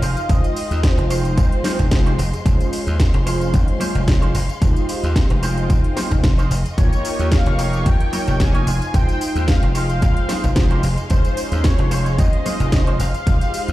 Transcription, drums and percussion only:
0.02 open hi-hat, tambourine
0.16 closed hi-hat, tambourine, shaker
0.29 kick, closed hi-hat, tambourine
0.44 closed hi-hat, tambourine, shaker
0.56 open hi-hat, tambourine
0.71 closed hi-hat, tambourine, shaker
0.83 kick, snare, closed hi-hat, tambourine, shaker
0.98 closed hi-hat, shaker
1.10 open hi-hat, tambourine
1.25 closed hi-hat, tambourine, shaker
1.37 kick, closed hi-hat, tambourine, shaker
1.52 closed hi-hat, shaker
1.64 snare, open hi-hat, tambourine, high conga, low conga
1.79 kick, closed hi-hat, tambourine, shaker
1.91 kick, snare, closed hi-hat, tambourine, shaker
2.07 closed hi-hat, shaker
2.19 open hi-hat, tambourine
2.33 closed hi-hat, tambourine, shaker
2.46 kick, closed hi-hat, tambourine, shaker
2.60 closed hi-hat, tambourine, shaker
2.73 open hi-hat, tambourine
2.87 closed hi-hat, tambourine, shaker
2.99 kick, snare, closed hi-hat, tambourine, shaker
3.14 closed hi-hat, shaker
3.27 open hi-hat, tambourine
3.41 closed hi-hat, tambourine, shaker
3.53 kick, closed hi-hat, tambourine, shaker
3.68 closed hi-hat, shaker
3.80 open hi-hat, tambourine, high conga, low conga
3.95 closed hi-hat, tambourine, shaker
4.08 kick, snare, closed hi-hat, tambourine
4.22 closed hi-hat, shaker
4.35 open hi-hat, tambourine
4.49 closed hi-hat, tambourine, shaker
4.62 kick, closed hi-hat, tambourine, shaker
4.76 closed hi-hat, tambourine
4.89 open hi-hat, tambourine
5.02 closed hi-hat, tambourine, shaker
5.15 kick, snare, closed hi-hat, tambourine, shaker
5.30 closed hi-hat, shaker
5.43 open hi-hat, tambourine
5.58 closed hi-hat, tambourine, shaker
5.70 kick, closed hi-hat, tambourine, shaker
5.84 closed hi-hat, shaker
5.97 snare, open hi-hat, tambourine, high conga, low conga
6.11 kick, closed hi-hat, tambourine, shaker
6.24 kick, snare, closed hi-hat, tambourine, shaker
6.39 closed hi-hat, tambourine, shaker
6.51 open hi-hat, tambourine
6.66 closed hi-hat, tambourine, shaker
6.78 kick, closed hi-hat, tambourine, shaker
6.93 closed hi-hat, tambourine
7.05 open hi-hat, tambourine
7.19 closed hi-hat, tambourine, shaker
7.32 kick, snare, closed hi-hat, tambourine, shaker
7.46 closed hi-hat, shaker
7.59 open hi-hat, tambourine
7.73 closed hi-hat, tambourine, shaker
7.86 kick, closed hi-hat, tambourine, shaker
8.00 closed hi-hat, shaker
8.13 open hi-hat, tambourine, high conga, low conga
8.27 closed hi-hat, tambourine, shaker
8.40 kick, snare, closed hi-hat, tambourine, shaker
8.55 closed hi-hat, shaker
8.67 open hi-hat, tambourine
8.82 closed hi-hat, tambourine, shaker
8.94 kick, closed hi-hat, tambourine, shaker
9.09 closed hi-hat, tambourine, shaker
9.21 open hi-hat, tambourine
9.36 closed hi-hat, tambourine, shaker
9.48 kick, snare, closed hi-hat, tambourine
9.63 closed hi-hat, shaker
9.75 open hi-hat, tambourine
9.89 closed hi-hat, tambourine, shaker
10.02 kick, closed hi-hat, tambourine
10.17 closed hi-hat, shaker
10.29 snare, open hi-hat, tambourine, high conga, low conga
10.44 kick, closed hi-hat, tambourine, shaker
10.56 kick, snare, closed hi-hat, tambourine, shaker
10.71 closed hi-hat, shaker
10.83 open hi-hat, tambourine
10.98 closed hi-hat, tambourine, shaker
11.10 kick, closed hi-hat, tambourine, shaker
11.25 closed hi-hat, tambourine, shaker
11.37 open hi-hat, tambourine
11.52 closed hi-hat, tambourine, shaker
11.64 kick, snare, closed hi-hat, tambourine, shaker
11.79 closed hi-hat, shaker
11.91 open hi-hat, tambourine
12.06 closed hi-hat, tambourine, shaker
12.18 kick, closed hi-hat, tambourine, shaker
12.33 closed hi-hat, shaker
12.46 open hi-hat, tambourine, high conga, low conga
12.60 closed hi-hat, tambourine, shaker
12.72 kick, snare, closed hi-hat, tambourine, shaker
12.87 closed hi-hat, shaker
13.00 open hi-hat, tambourine
13.14 closed hi-hat, tambourine, shaker
13.27 kick, closed hi-hat, tambourine, shaker
13.41 closed hi-hat, tambourine
13.54 open hi-hat, tambourine
13.68 closed hi-hat, tambourine, shaker

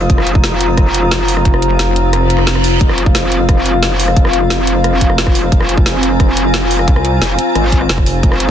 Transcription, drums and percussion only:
0.10 kick, closed hi-hat
0.18 cross-stick
0.27 closed hi-hat
0.35 kick
0.44 snare, closed hi-hat
0.61 closed hi-hat
0.78 kick, cross-stick, closed hi-hat
0.94 closed hi-hat
1.11 snare, closed hi-hat
1.28 open hi-hat
1.37 cross-stick
1.45 kick, closed hi-hat
1.54 cross-stick
1.62 closed hi-hat
1.79 snare, closed hi-hat
1.96 closed hi-hat
2.13 cross-stick, closed hi-hat
2.30 closed hi-hat
2.39 cross-stick
2.47 snare, closed hi-hat
2.55 cross-stick
2.64 open hi-hat
2.81 kick, closed hi-hat
2.89 cross-stick
2.98 closed hi-hat
3.06 kick
3.15 snare, closed hi-hat
3.32 closed hi-hat
3.49 kick, cross-stick, closed hi-hat
3.66 closed hi-hat
3.83 snare, closed hi-hat
4.00 open hi-hat
4.08 cross-stick
4.16 kick, closed hi-hat
4.25 cross-stick
4.33 closed hi-hat
4.50 snare, closed hi-hat
4.67 closed hi-hat
4.84 cross-stick, closed hi-hat
5.01 kick, closed hi-hat
5.10 cross-stick
5.18 snare, closed hi-hat
5.27 kick, cross-stick
5.35 open hi-hat
5.52 kick, closed hi-hat
5.61 cross-stick
5.69 closed hi-hat
5.77 kick
5.86 snare, closed hi-hat
6.03 closed hi-hat
6.20 kick, cross-stick, closed hi-hat
6.37 closed hi-hat
6.54 snare, closed hi-hat
6.71 open hi-hat
6.79 cross-stick
6.88 kick, closed hi-hat
6.96 cross-stick
7.05 closed hi-hat
7.22 snare, closed hi-hat
7.39 closed hi-hat
7.55 cross-stick, closed hi-hat
7.72 kick, closed hi-hat
7.81 cross-stick
7.89 snare, closed hi-hat
7.98 kick, cross-stick
8.06 open hi-hat
8.23 kick, closed hi-hat
8.32 cross-stick
8.40 closed hi-hat

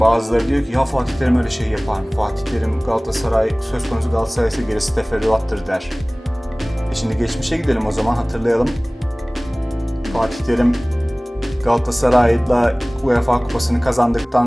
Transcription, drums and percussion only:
0.05 closed hi-hat
0.14 shaker
0.22 closed hi-hat, shaker
0.40 snare, closed hi-hat
0.49 kick, shaker
0.57 cross-stick, open hi-hat, shaker
0.74 kick, closed hi-hat
0.83 closed hi-hat, shaker
0.91 closed hi-hat, shaker
1.00 cross-stick
1.09 snare, closed hi-hat
1.17 cross-stick, closed hi-hat, shaker
1.26 closed hi-hat, shaker
1.35 closed hi-hat
1.43 closed hi-hat
1.52 shaker
1.60 kick, closed hi-hat, shaker
1.78 snare, closed hi-hat
1.86 shaker
1.95 open hi-hat, shaker
2.12 kick, closed hi-hat
2.21 closed hi-hat, shaker
2.29 cross-stick, closed hi-hat, shaker
2.38 cross-stick
2.47 snare, closed hi-hat
2.55 closed hi-hat, shaker
2.64 closed hi-hat, shaker
2.73 closed hi-hat
2.81 closed hi-hat
2.90 shaker
2.98 closed hi-hat, shaker
3.15 snare, closed hi-hat
3.24 kick, shaker
3.33 cross-stick, open hi-hat, shaker
3.50 kick, closed hi-hat
3.59 closed hi-hat, shaker
3.67 closed hi-hat, shaker
3.76 cross-stick
3.85 snare, closed hi-hat
3.93 cross-stick, closed hi-hat, shaker
4.02 closed hi-hat, shaker
4.11 closed hi-hat
4.19 closed hi-hat
4.28 shaker
4.36 kick, closed hi-hat, shaker
4.54 snare, closed hi-hat
4.62 shaker
4.71 open hi-hat, shaker
4.88 kick, closed hi-hat
4.97 closed hi-hat, shaker
5.05 cross-stick, closed hi-hat, shaker
5.14 cross-stick
5.23 snare, closed hi-hat
5.31 cross-stick, closed hi-hat, shaker
5.40 closed hi-hat, shaker
5.49 closed hi-hat
5.57 closed hi-hat
5.66 shaker
5.74 closed hi-hat, shaker
5.91 snare, closed hi-hat
6.00 kick, shaker
6.09 cross-stick, open hi-hat, shaker
6.26 kick, closed hi-hat
6.35 closed hi-hat, shaker
6.43 closed hi-hat, shaker
6.52 cross-stick
6.60 snare, closed hi-hat
6.69 cross-stick, closed hi-hat, shaker
6.78 closed hi-hat, shaker
6.86 closed hi-hat
6.95 closed hi-hat
7.04 shaker
7.12 kick, closed hi-hat, shaker
7.29 snare, closed hi-hat
7.38 shaker
7.46 open hi-hat, shaker
7.64 kick, closed hi-hat
7.73 closed hi-hat, shaker
7.81 cross-stick, closed hi-hat, shaker
7.90 cross-stick
7.98 snare, closed hi-hat
8.07 cross-stick, closed hi-hat, shaker
8.15 closed hi-hat, shaker
8.24 closed hi-hat
8.33 closed hi-hat
8.42 shaker
8.50 closed hi-hat, shaker
8.67 snare, closed hi-hat
8.76 kick, shaker
8.84 cross-stick, open hi-hat, shaker
9.02 kick, closed hi-hat
9.11 closed hi-hat, shaker
9.19 cross-stick, closed hi-hat, shaker
9.28 cross-stick
9.36 snare, closed hi-hat
9.45 closed hi-hat, shaker
9.53 kick, closed hi-hat, shaker
9.62 closed hi-hat
9.71 closed hi-hat
9.80 closed hi-hat, shaker
9.88 closed hi-hat, shaker
10.05 snare, closed hi-hat, high tom
10.14 snare, shaker
10.22 snare, open hi-hat, shaker
10.31 snare
10.40 kick, closed hi-hat, crash
10.49 closed hi-hat, shaker
10.57 cross-stick, closed hi-hat, shaker
10.66 cross-stick
10.74 snare, closed hi-hat
10.83 cross-stick, closed hi-hat, shaker
10.91 closed hi-hat, shaker
11.00 closed hi-hat
11.09 closed hi-hat
11.18 shaker
11.26 closed hi-hat, shaker
11.43 snare, closed hi-hat
11.52 kick, shaker
11.60 cross-stick, open hi-hat, shaker
11.78 kick, closed hi-hat
11.87 closed hi-hat, shaker
11.95 closed hi-hat, shaker
12.04 cross-stick
12.12 snare, closed hi-hat
12.21 cross-stick, closed hi-hat, shaker
12.29 closed hi-hat, shaker
12.38 closed hi-hat
12.46 closed hi-hat
12.55 shaker
12.64 kick, closed hi-hat, shaker
12.81 snare, closed hi-hat
12.90 shaker
12.98 open hi-hat, shaker
13.16 kick, closed hi-hat
13.25 closed hi-hat, shaker
13.33 cross-stick, closed hi-hat, shaker
13.42 cross-stick
13.50 snare, closed hi-hat
13.59 cross-stick, closed hi-hat, shaker
13.67 closed hi-hat, shaker
13.76 closed hi-hat
13.85 closed hi-hat
13.93 shaker
14.02 closed hi-hat, shaker
14.19 snare, closed hi-hat

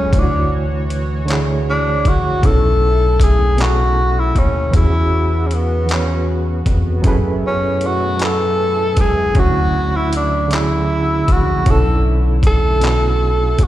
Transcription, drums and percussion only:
0.13 kick, closed hi-hat
0.90 closed hi-hat
1.28 clap, closed hi-hat
2.05 kick, closed hi-hat
2.43 kick, closed hi-hat
3.20 kick, closed hi-hat
3.58 clap, closed hi-hat
4.36 kick, closed hi-hat
4.73 kick, closed hi-hat
5.51 closed hi-hat
5.89 clap, closed hi-hat
6.66 kick, closed hi-hat
7.04 kick, closed hi-hat
7.81 closed hi-hat
8.19 clap, closed hi-hat
8.97 kick, closed hi-hat
9.35 kick, closed hi-hat
10.13 closed hi-hat
10.51 clap, closed hi-hat
11.28 kick, closed hi-hat
11.66 kick, closed hi-hat
12.43 kick, closed hi-hat
12.81 clap, closed hi-hat
13.58 kick, closed hi-hat

